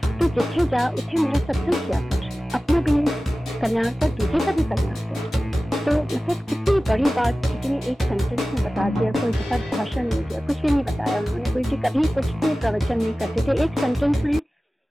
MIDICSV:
0, 0, Header, 1, 3, 480
1, 0, Start_track
1, 0, Tempo, 379987
1, 30, Time_signature, 7, 3, 24, 8
1, 9870, Tempo, 382897
1, 18116, End_track
2, 0, Start_track
2, 0, Title_t, "Picked electric bass"
2, 0, Program_c, 0, 34
2, 40, Note_on_c, 0, 45, 101
2, 231, Note_off_c, 0, 45, 0
2, 264, Note_on_c, 0, 33, 87
2, 657, Note_off_c, 0, 33, 0
2, 750, Note_on_c, 0, 33, 82
2, 1336, Note_off_c, 0, 33, 0
2, 1459, Note_on_c, 0, 45, 97
2, 1658, Note_off_c, 0, 45, 0
2, 1701, Note_on_c, 0, 35, 88
2, 1801, Note_off_c, 0, 35, 0
2, 1942, Note_on_c, 0, 42, 75
2, 2335, Note_off_c, 0, 42, 0
2, 2436, Note_on_c, 0, 47, 90
2, 2627, Note_off_c, 0, 47, 0
2, 2666, Note_on_c, 0, 35, 86
2, 3253, Note_off_c, 0, 35, 0
2, 3398, Note_on_c, 0, 47, 114
2, 3588, Note_off_c, 0, 47, 0
2, 3634, Note_on_c, 0, 35, 77
2, 4022, Note_off_c, 0, 35, 0
2, 4116, Note_on_c, 0, 35, 84
2, 4698, Note_off_c, 0, 35, 0
2, 4819, Note_on_c, 0, 35, 91
2, 5017, Note_off_c, 0, 35, 0
2, 5071, Note_on_c, 0, 33, 88
2, 5166, Note_off_c, 0, 33, 0
2, 5305, Note_on_c, 0, 40, 82
2, 5696, Note_off_c, 0, 40, 0
2, 5786, Note_on_c, 0, 45, 86
2, 5981, Note_off_c, 0, 45, 0
2, 6026, Note_on_c, 0, 33, 94
2, 6613, Note_off_c, 0, 33, 0
2, 6739, Note_on_c, 0, 45, 95
2, 6938, Note_off_c, 0, 45, 0
2, 6990, Note_on_c, 0, 33, 73
2, 7380, Note_off_c, 0, 33, 0
2, 7466, Note_on_c, 0, 33, 91
2, 8054, Note_off_c, 0, 33, 0
2, 8178, Note_on_c, 0, 45, 87
2, 8378, Note_off_c, 0, 45, 0
2, 8425, Note_on_c, 0, 35, 95
2, 8524, Note_off_c, 0, 35, 0
2, 8662, Note_on_c, 0, 42, 78
2, 9057, Note_off_c, 0, 42, 0
2, 9143, Note_on_c, 0, 47, 89
2, 9342, Note_off_c, 0, 47, 0
2, 9391, Note_on_c, 0, 35, 95
2, 9979, Note_off_c, 0, 35, 0
2, 10101, Note_on_c, 0, 47, 101
2, 10300, Note_off_c, 0, 47, 0
2, 10338, Note_on_c, 0, 35, 94
2, 10733, Note_off_c, 0, 35, 0
2, 10821, Note_on_c, 0, 35, 91
2, 11410, Note_off_c, 0, 35, 0
2, 11546, Note_on_c, 0, 33, 103
2, 11742, Note_off_c, 0, 33, 0
2, 11777, Note_on_c, 0, 32, 76
2, 11977, Note_off_c, 0, 32, 0
2, 12019, Note_on_c, 0, 32, 79
2, 12414, Note_off_c, 0, 32, 0
2, 12513, Note_on_c, 0, 32, 78
2, 12707, Note_off_c, 0, 32, 0
2, 12746, Note_on_c, 0, 39, 76
2, 13465, Note_off_c, 0, 39, 0
2, 13465, Note_on_c, 0, 33, 82
2, 13663, Note_off_c, 0, 33, 0
2, 13715, Note_on_c, 0, 33, 70
2, 14106, Note_off_c, 0, 33, 0
2, 14186, Note_on_c, 0, 33, 81
2, 14384, Note_off_c, 0, 33, 0
2, 14427, Note_on_c, 0, 45, 77
2, 14527, Note_off_c, 0, 45, 0
2, 14668, Note_on_c, 0, 45, 80
2, 15062, Note_off_c, 0, 45, 0
2, 15155, Note_on_c, 0, 33, 82
2, 15350, Note_off_c, 0, 33, 0
2, 15398, Note_on_c, 0, 33, 75
2, 15788, Note_off_c, 0, 33, 0
2, 15888, Note_on_c, 0, 33, 77
2, 16078, Note_off_c, 0, 33, 0
2, 16131, Note_on_c, 0, 40, 85
2, 16844, Note_off_c, 0, 40, 0
2, 16844, Note_on_c, 0, 45, 84
2, 17035, Note_off_c, 0, 45, 0
2, 17077, Note_on_c, 0, 33, 68
2, 17466, Note_off_c, 0, 33, 0
2, 17557, Note_on_c, 0, 33, 81
2, 17751, Note_off_c, 0, 33, 0
2, 17797, Note_on_c, 0, 45, 84
2, 17893, Note_off_c, 0, 45, 0
2, 18041, Note_on_c, 0, 45, 71
2, 18116, Note_off_c, 0, 45, 0
2, 18116, End_track
3, 0, Start_track
3, 0, Title_t, "Drums"
3, 35, Note_on_c, 9, 42, 75
3, 37, Note_on_c, 9, 36, 105
3, 161, Note_off_c, 9, 42, 0
3, 163, Note_off_c, 9, 36, 0
3, 264, Note_on_c, 9, 42, 64
3, 272, Note_on_c, 9, 36, 72
3, 391, Note_off_c, 9, 42, 0
3, 398, Note_off_c, 9, 36, 0
3, 502, Note_on_c, 9, 42, 78
3, 504, Note_on_c, 9, 38, 106
3, 628, Note_off_c, 9, 42, 0
3, 630, Note_off_c, 9, 38, 0
3, 745, Note_on_c, 9, 42, 67
3, 749, Note_on_c, 9, 36, 74
3, 872, Note_off_c, 9, 42, 0
3, 875, Note_off_c, 9, 36, 0
3, 991, Note_on_c, 9, 42, 83
3, 1118, Note_off_c, 9, 42, 0
3, 1222, Note_on_c, 9, 42, 72
3, 1348, Note_off_c, 9, 42, 0
3, 1471, Note_on_c, 9, 42, 67
3, 1597, Note_off_c, 9, 42, 0
3, 1695, Note_on_c, 9, 42, 88
3, 1704, Note_on_c, 9, 36, 104
3, 1821, Note_off_c, 9, 42, 0
3, 1830, Note_off_c, 9, 36, 0
3, 1935, Note_on_c, 9, 42, 71
3, 1937, Note_on_c, 9, 38, 31
3, 1941, Note_on_c, 9, 36, 77
3, 2061, Note_off_c, 9, 42, 0
3, 2063, Note_off_c, 9, 38, 0
3, 2067, Note_off_c, 9, 36, 0
3, 2174, Note_on_c, 9, 42, 98
3, 2176, Note_on_c, 9, 38, 102
3, 2300, Note_off_c, 9, 42, 0
3, 2303, Note_off_c, 9, 38, 0
3, 2433, Note_on_c, 9, 36, 77
3, 2440, Note_on_c, 9, 42, 73
3, 2559, Note_off_c, 9, 36, 0
3, 2566, Note_off_c, 9, 42, 0
3, 2668, Note_on_c, 9, 42, 91
3, 2671, Note_on_c, 9, 36, 98
3, 2794, Note_off_c, 9, 42, 0
3, 2797, Note_off_c, 9, 36, 0
3, 2913, Note_on_c, 9, 42, 68
3, 3040, Note_off_c, 9, 42, 0
3, 3156, Note_on_c, 9, 42, 74
3, 3282, Note_off_c, 9, 42, 0
3, 3391, Note_on_c, 9, 42, 82
3, 3394, Note_on_c, 9, 36, 98
3, 3517, Note_off_c, 9, 42, 0
3, 3520, Note_off_c, 9, 36, 0
3, 3628, Note_on_c, 9, 42, 58
3, 3635, Note_on_c, 9, 36, 79
3, 3754, Note_off_c, 9, 42, 0
3, 3761, Note_off_c, 9, 36, 0
3, 3869, Note_on_c, 9, 42, 82
3, 3872, Note_on_c, 9, 38, 107
3, 3996, Note_off_c, 9, 42, 0
3, 3998, Note_off_c, 9, 38, 0
3, 4116, Note_on_c, 9, 42, 60
3, 4118, Note_on_c, 9, 38, 34
3, 4119, Note_on_c, 9, 36, 71
3, 4242, Note_off_c, 9, 42, 0
3, 4245, Note_off_c, 9, 36, 0
3, 4245, Note_off_c, 9, 38, 0
3, 4369, Note_on_c, 9, 42, 92
3, 4371, Note_on_c, 9, 38, 30
3, 4495, Note_off_c, 9, 42, 0
3, 4498, Note_off_c, 9, 38, 0
3, 4609, Note_on_c, 9, 42, 63
3, 4735, Note_off_c, 9, 42, 0
3, 4843, Note_on_c, 9, 42, 65
3, 4969, Note_off_c, 9, 42, 0
3, 5064, Note_on_c, 9, 42, 82
3, 5073, Note_on_c, 9, 36, 93
3, 5190, Note_off_c, 9, 42, 0
3, 5199, Note_off_c, 9, 36, 0
3, 5300, Note_on_c, 9, 42, 67
3, 5302, Note_on_c, 9, 38, 36
3, 5310, Note_on_c, 9, 36, 76
3, 5426, Note_off_c, 9, 42, 0
3, 5429, Note_off_c, 9, 38, 0
3, 5437, Note_off_c, 9, 36, 0
3, 5551, Note_on_c, 9, 42, 86
3, 5553, Note_on_c, 9, 38, 104
3, 5677, Note_off_c, 9, 42, 0
3, 5679, Note_off_c, 9, 38, 0
3, 5781, Note_on_c, 9, 42, 66
3, 5789, Note_on_c, 9, 36, 73
3, 5907, Note_off_c, 9, 42, 0
3, 5916, Note_off_c, 9, 36, 0
3, 6027, Note_on_c, 9, 36, 101
3, 6028, Note_on_c, 9, 42, 90
3, 6154, Note_off_c, 9, 36, 0
3, 6154, Note_off_c, 9, 42, 0
3, 6258, Note_on_c, 9, 42, 65
3, 6384, Note_off_c, 9, 42, 0
3, 6502, Note_on_c, 9, 42, 71
3, 6505, Note_on_c, 9, 38, 31
3, 6629, Note_off_c, 9, 42, 0
3, 6631, Note_off_c, 9, 38, 0
3, 6723, Note_on_c, 9, 42, 94
3, 6743, Note_on_c, 9, 36, 111
3, 6849, Note_off_c, 9, 42, 0
3, 6870, Note_off_c, 9, 36, 0
3, 6985, Note_on_c, 9, 36, 82
3, 6985, Note_on_c, 9, 42, 72
3, 7111, Note_off_c, 9, 36, 0
3, 7111, Note_off_c, 9, 42, 0
3, 7223, Note_on_c, 9, 42, 95
3, 7226, Note_on_c, 9, 38, 112
3, 7350, Note_off_c, 9, 42, 0
3, 7352, Note_off_c, 9, 38, 0
3, 7460, Note_on_c, 9, 42, 71
3, 7468, Note_on_c, 9, 36, 73
3, 7587, Note_off_c, 9, 42, 0
3, 7594, Note_off_c, 9, 36, 0
3, 7697, Note_on_c, 9, 42, 91
3, 7823, Note_off_c, 9, 42, 0
3, 7948, Note_on_c, 9, 42, 64
3, 8075, Note_off_c, 9, 42, 0
3, 8186, Note_on_c, 9, 42, 73
3, 8312, Note_off_c, 9, 42, 0
3, 8411, Note_on_c, 9, 42, 84
3, 8425, Note_on_c, 9, 36, 113
3, 8537, Note_off_c, 9, 42, 0
3, 8551, Note_off_c, 9, 36, 0
3, 8658, Note_on_c, 9, 42, 61
3, 8669, Note_on_c, 9, 36, 81
3, 8784, Note_off_c, 9, 42, 0
3, 8795, Note_off_c, 9, 36, 0
3, 8906, Note_on_c, 9, 42, 97
3, 8908, Note_on_c, 9, 38, 109
3, 9032, Note_off_c, 9, 42, 0
3, 9035, Note_off_c, 9, 38, 0
3, 9151, Note_on_c, 9, 36, 77
3, 9151, Note_on_c, 9, 42, 67
3, 9277, Note_off_c, 9, 42, 0
3, 9278, Note_off_c, 9, 36, 0
3, 9392, Note_on_c, 9, 36, 116
3, 9398, Note_on_c, 9, 42, 91
3, 9400, Note_on_c, 9, 38, 31
3, 9518, Note_off_c, 9, 36, 0
3, 9524, Note_off_c, 9, 42, 0
3, 9526, Note_off_c, 9, 38, 0
3, 9631, Note_on_c, 9, 42, 60
3, 9757, Note_off_c, 9, 42, 0
3, 9871, Note_on_c, 9, 42, 73
3, 9996, Note_off_c, 9, 42, 0
3, 10101, Note_on_c, 9, 42, 86
3, 10108, Note_on_c, 9, 36, 105
3, 10226, Note_off_c, 9, 42, 0
3, 10234, Note_off_c, 9, 36, 0
3, 10340, Note_on_c, 9, 42, 69
3, 10345, Note_on_c, 9, 36, 79
3, 10466, Note_off_c, 9, 42, 0
3, 10471, Note_off_c, 9, 36, 0
3, 10579, Note_on_c, 9, 42, 102
3, 10582, Note_on_c, 9, 38, 102
3, 10705, Note_off_c, 9, 42, 0
3, 10707, Note_off_c, 9, 38, 0
3, 10816, Note_on_c, 9, 42, 68
3, 10821, Note_on_c, 9, 36, 85
3, 10941, Note_off_c, 9, 42, 0
3, 10947, Note_off_c, 9, 36, 0
3, 11058, Note_on_c, 9, 48, 65
3, 11183, Note_off_c, 9, 48, 0
3, 11301, Note_on_c, 9, 45, 67
3, 11426, Note_off_c, 9, 45, 0
3, 11539, Note_on_c, 9, 38, 100
3, 11664, Note_off_c, 9, 38, 0
3, 11766, Note_on_c, 9, 49, 75
3, 11778, Note_on_c, 9, 36, 84
3, 11892, Note_off_c, 9, 49, 0
3, 11903, Note_off_c, 9, 36, 0
3, 12018, Note_on_c, 9, 42, 52
3, 12020, Note_on_c, 9, 36, 65
3, 12144, Note_off_c, 9, 42, 0
3, 12145, Note_off_c, 9, 36, 0
3, 12262, Note_on_c, 9, 42, 74
3, 12264, Note_on_c, 9, 38, 103
3, 12387, Note_off_c, 9, 42, 0
3, 12389, Note_off_c, 9, 38, 0
3, 12509, Note_on_c, 9, 36, 65
3, 12514, Note_on_c, 9, 42, 43
3, 12635, Note_off_c, 9, 36, 0
3, 12639, Note_off_c, 9, 42, 0
3, 12751, Note_on_c, 9, 36, 85
3, 12751, Note_on_c, 9, 42, 74
3, 12876, Note_off_c, 9, 42, 0
3, 12877, Note_off_c, 9, 36, 0
3, 12986, Note_on_c, 9, 42, 49
3, 13111, Note_off_c, 9, 42, 0
3, 13223, Note_on_c, 9, 42, 50
3, 13349, Note_off_c, 9, 42, 0
3, 13458, Note_on_c, 9, 42, 71
3, 13467, Note_on_c, 9, 36, 86
3, 13583, Note_off_c, 9, 42, 0
3, 13593, Note_off_c, 9, 36, 0
3, 13704, Note_on_c, 9, 42, 55
3, 13711, Note_on_c, 9, 36, 62
3, 13830, Note_off_c, 9, 42, 0
3, 13836, Note_off_c, 9, 36, 0
3, 13942, Note_on_c, 9, 42, 75
3, 13944, Note_on_c, 9, 38, 102
3, 14067, Note_off_c, 9, 42, 0
3, 14070, Note_off_c, 9, 38, 0
3, 14195, Note_on_c, 9, 36, 64
3, 14196, Note_on_c, 9, 42, 56
3, 14320, Note_off_c, 9, 36, 0
3, 14321, Note_off_c, 9, 42, 0
3, 14433, Note_on_c, 9, 36, 90
3, 14433, Note_on_c, 9, 42, 72
3, 14558, Note_off_c, 9, 36, 0
3, 14558, Note_off_c, 9, 42, 0
3, 14659, Note_on_c, 9, 42, 57
3, 14671, Note_on_c, 9, 36, 62
3, 14785, Note_off_c, 9, 42, 0
3, 14796, Note_off_c, 9, 36, 0
3, 14921, Note_on_c, 9, 42, 60
3, 15046, Note_off_c, 9, 42, 0
3, 15163, Note_on_c, 9, 36, 87
3, 15170, Note_on_c, 9, 42, 71
3, 15288, Note_off_c, 9, 36, 0
3, 15295, Note_off_c, 9, 42, 0
3, 15400, Note_on_c, 9, 36, 76
3, 15403, Note_on_c, 9, 42, 55
3, 15525, Note_off_c, 9, 36, 0
3, 15529, Note_off_c, 9, 42, 0
3, 15645, Note_on_c, 9, 42, 67
3, 15647, Note_on_c, 9, 38, 91
3, 15770, Note_off_c, 9, 42, 0
3, 15772, Note_off_c, 9, 38, 0
3, 15887, Note_on_c, 9, 36, 66
3, 15892, Note_on_c, 9, 42, 48
3, 16012, Note_off_c, 9, 36, 0
3, 16017, Note_off_c, 9, 42, 0
3, 16129, Note_on_c, 9, 36, 91
3, 16143, Note_on_c, 9, 42, 73
3, 16145, Note_on_c, 9, 38, 28
3, 16254, Note_off_c, 9, 36, 0
3, 16268, Note_off_c, 9, 42, 0
3, 16270, Note_off_c, 9, 38, 0
3, 16371, Note_on_c, 9, 42, 50
3, 16373, Note_on_c, 9, 38, 31
3, 16496, Note_off_c, 9, 42, 0
3, 16499, Note_off_c, 9, 38, 0
3, 16617, Note_on_c, 9, 42, 55
3, 16620, Note_on_c, 9, 38, 30
3, 16743, Note_off_c, 9, 42, 0
3, 16745, Note_off_c, 9, 38, 0
3, 16844, Note_on_c, 9, 36, 96
3, 16853, Note_on_c, 9, 42, 64
3, 16969, Note_off_c, 9, 36, 0
3, 16978, Note_off_c, 9, 42, 0
3, 17084, Note_on_c, 9, 36, 72
3, 17095, Note_on_c, 9, 42, 52
3, 17209, Note_off_c, 9, 36, 0
3, 17221, Note_off_c, 9, 42, 0
3, 17331, Note_on_c, 9, 42, 75
3, 17333, Note_on_c, 9, 38, 97
3, 17456, Note_off_c, 9, 42, 0
3, 17459, Note_off_c, 9, 38, 0
3, 17561, Note_on_c, 9, 36, 66
3, 17567, Note_on_c, 9, 42, 53
3, 17686, Note_off_c, 9, 36, 0
3, 17692, Note_off_c, 9, 42, 0
3, 17796, Note_on_c, 9, 36, 91
3, 17802, Note_on_c, 9, 42, 75
3, 17922, Note_off_c, 9, 36, 0
3, 17928, Note_off_c, 9, 42, 0
3, 18035, Note_on_c, 9, 36, 60
3, 18042, Note_on_c, 9, 42, 58
3, 18045, Note_on_c, 9, 38, 28
3, 18116, Note_off_c, 9, 36, 0
3, 18116, Note_off_c, 9, 38, 0
3, 18116, Note_off_c, 9, 42, 0
3, 18116, End_track
0, 0, End_of_file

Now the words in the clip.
तू जिथे जा उठे मेरा सत्संग किया कर। अपना भी कल्याण कर, दूजे का भी कल्याण कर। तो मतलब कितनी बड़ी बात गुरु जी ने एक सेंटेंस में बता दिया, कोई बहुत भाषण नहीं दिया, कुछ भी नहीं बताया उन्होंने। गुरु जी कभी कुछ भी प्रवचन नहीं करते थे। एक सेंटेंस में